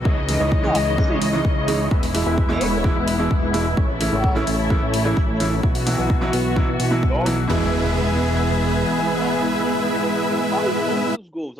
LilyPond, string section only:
\new Staff \with { instrumentName = "String section" } { \time 4/4 \key e \major \tempo 4 = 129 <cis e dis''>1 | <b, gis e'>1 | <cis a e'>1 | <e b fis'>1 |
<e b gis'>1~ | <e b gis'>1 | }